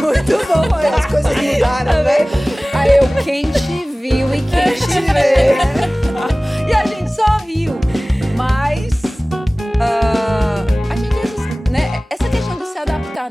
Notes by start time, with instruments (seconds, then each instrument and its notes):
0.00 muted clean electric guitar stroke, closed hi-hat, muted conga
0.15 picked electric bass C#2, clean electric guitar F#3, muted clean electric guitar stroke, kick, snare
0.27 muted clean electric guitar stroke, snare, closed hi-hat, high conga
0.43 clean electric guitar F4 G4 C#5, muted picked electric bass stroke
0.54 picked electric bass D#2, upright piano F3 G3 C#4, clean electric guitar G3, muted clean electric guitar stroke, closed hi-hat, low conga
0.70 muted clean electric guitar stroke, kick
0.82 clean electric guitar G3 F4 G4 C#5, upright piano D#5, closed hi-hat
0.97 kick
1.09 picked electric bass C#2, muted clean electric guitar stroke, closed hi-hat, muted conga
1.24 clean electric guitar A#3 F4 G4 C#5, upright piano C#5, kick
1.37 muted picked electric bass stroke, muted clean electric guitar stroke, snare, closed hi-hat, high conga
1.53 picked electric bass C#2, muted clean electric guitar stroke
1.63 clean electric guitar A#3 F4 G4, upright piano D#5, kick, snare, closed hi-hat, high conga
1.67 clean electric guitar C#5
1.80 picked electric bass D2, muted clean electric guitar stroke
1.90 picked electric bass D#2, upright piano C#5, muted clean electric guitar stroke, kick, closed hi-hat
2.07 clean electric guitar F4 G4 C#5, muted clean electric guitar stroke, snare
2.18 upright piano F3 G3 C#4 A#4, clean electric guitar A#3, muted clean electric guitar stroke, closed hi-hat, muted conga
2.33 picked electric bass C#2, clean electric guitar F#3, upright piano C#5, muted clean electric guitar stroke, kick, snare
2.46 muted clean electric guitar stroke, snare, closed hi-hat, high conga
2.62 clean electric guitar F4 G4 C#5, muted picked electric bass stroke
2.73 picked electric bass D#2, clean electric guitar G3, upright piano D#5, muted clean electric guitar stroke, closed hi-hat, low conga
2.89 muted clean electric guitar stroke, kick
3.00 picked electric bass D#2, upright piano F3 G3 C#4, clean electric guitar F4 G4 C#5, kick, snare, crash
3.44 picked electric bass D#2, clean electric guitar F4 G4 C#5, kick, snare
3.55 picked electric bass D#2, clean electric guitar F4 G4 C#5, kick, snare, crash
4.10 picked electric bass G#1, upright piano D#3 F#3 A#3 C4, clean electric guitar F#4 A#4 C5, kick, crash
4.26 muted clean electric guitar stroke, snare, closed hi-hat
4.38 muted clean electric guitar stroke, closed hi-hat, muted conga
4.53 clean electric guitar F#4 A#4 C5, kick, closed hi-hat
4.66 muted clean electric guitar stroke, snare, high conga
4.80 picked electric bass A#1, clean electric guitar F#4 A#4 C5
4.92 alto saxophone F#4, muted clean electric guitar stroke, closed hi-hat, low conga
5.08 picked electric bass G#1, muted clean electric guitar stroke, kick, closed hi-hat
5.20 alto saxophone G#4, muted picked electric bass stroke, closed hi-hat
5.36 picked electric bass A#1, muted clean electric guitar stroke, kick, closed hi-hat
5.47 upright piano D#3 F#3 A#3 C4, clean electric guitar F#4 A#4 C5, closed hi-hat, muted conga
5.63 picked electric bass C2, muted clean electric guitar stroke, kick, closed hi-hat
5.75 picked electric bass G#1, alto saxophone A#4, muted clean electric guitar stroke, snare, high conga
5.90 muted clean electric guitar stroke
6.02 upright piano D#3 F#3 A#3 C4, kick, snare, closed hi-hat, high conga
6.17 clean electric guitar F#4 A#4 C5, closed hi-hat
6.29 picked electric bass G#1, upright piano D#3 F#3 A#3 C4, alto saxophone D#5, kick, closed hi-hat
6.46 snare, closed hi-hat
6.58 closed hi-hat, muted conga
6.73 kick, snare, closed hi-hat
6.85 snare, high conga
7.01 picked electric bass A#1
7.12 open hi-hat
7.27 picked electric bass F#1, kick, closed hi-hat
7.39 muted picked electric bass stroke, closed hi-hat, muted conga
7.55 picked electric bass G#1, closed hi-hat
7.66 upright piano D#3 F#3 A#3 C4, closed hi-hat, muted conga, low conga
7.82 picked electric bass A#1, kick, closed hi-hat
7.94 snare, high conga
8.09 picked electric bass C2, kick, closed hi-hat
8.21 picked electric bass G#1, upright piano D#3 F#3 A#3 C4, snare, closed hi-hat, high conga
8.37 picked electric bass A1, closed hi-hat
8.49 picked electric bass A#1, clean electric guitar G#3, kick, closed hi-hat
8.64 snare, closed hi-hat
8.76 clean electric guitar A#3, closed hi-hat, muted conga
8.92 muted clean electric guitar stroke, kick, snare, closed hi-hat
9.03 snare, high conga
9.19 picked electric bass D#2, closed hi-hat
9.31 clean electric guitar A#3, alto saxophone F#4, closed hi-hat, low conga
9.47 picked electric bass G#1, kick, closed hi-hat
9.58 clean electric guitar G#3, alto saxophone G#4, muted picked electric bass stroke, closed hi-hat, muted conga
9.74 picked electric bass A#1, kick
9.85 alto saxophone G#4, muted clean electric guitar stroke, closed hi-hat, muted conga
10.01 picked electric bass D#2, clean electric guitar A#3, kick, closed hi-hat
10.13 alto saxophone A#4, snare, high conga
10.28 picked electric bass G#1, clean electric guitar G#3, closed hi-hat
10.40 picked electric bass G#1, muted clean electric guitar stroke, kick, snare, closed hi-hat, high conga
10.56 picked electric bass A1, clean electric guitar F3, closed hi-hat
10.67 picked electric bass A#1, clean electric guitar G#3 D#4 G#4 C5, alto saxophone G#4, kick, closed hi-hat
10.83 muted clean electric guitar stroke, snare, closed hi-hat
10.95 clean electric guitar A#3, muted clean electric guitar stroke, closed hi-hat, muted conga
11.10 clean electric guitar D#4 G#4 C5, muted clean electric guitar stroke, kick, snare, closed hi-hat
11.23 muted clean electric guitar stroke, snare, high conga
11.38 picked electric bass D#2, clean electric guitar D#4 G#4 C5, closed hi-hat
11.50 clean electric guitar A#3, muted clean electric guitar stroke, closed hi-hat, low conga
11.66 picked electric bass G#1, muted clean electric guitar stroke, kick, closed hi-hat
11.77 picked electric bass A#1, clean electric guitar D#4 G#4 C5, kick, snare, crash
12.20 picked electric bass A#1, clean electric guitar D#4 G#4 C5, kick, snare
12.32 picked electric bass A#1, clean electric guitar D#4 G#4 C5, kick, snare, crash
12.60 alto saxophone F#4
12.86 picked electric bass D#2, upright piano F3 G3 A#3 C#4, clean electric guitar F4 G4 C#5, alto saxophone G4, kick, closed hi-hat
13.03 muted clean electric guitar stroke, snare, closed hi-hat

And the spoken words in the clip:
Muito bom, aí as coisas mudaram, né? Aí eu, quem te viu e quem te vê. e a gente só riu. Mas ah, a gente tem essas, né, essa questão de se adaptar,